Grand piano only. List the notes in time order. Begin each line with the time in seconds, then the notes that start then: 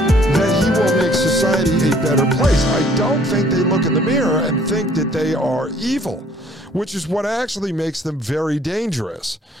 Already playing: G2 A3 C4 D4 F4
0.33 A2 G3 A3 C4
0.38 E4
1.92 E5
2.18 G5
2.39 C3 G3
2.44 A3 D4
2.49 E4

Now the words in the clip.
that he will make society a better place. I don't think they look in the mirror and think that they are evil, which is what actually makes them very dangerous.